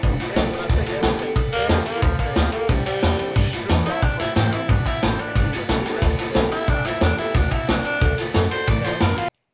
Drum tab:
RD |xxxxxxxx|xxxxxxxx|xxxxxxxx|xxxxxxxx|
SD |-oooooo-|--o---o-|--o--oo-|-oo---o-|
BD |o---o---|o---oo--|o---o---|o---oo--|

RD |xxxxxxxx|xxxxxxxx|xxxxxxxx|
SD |-oooooo-|-oooo-o-|-oo--oo-|
BD |o---o---|o---oo--|o---o---|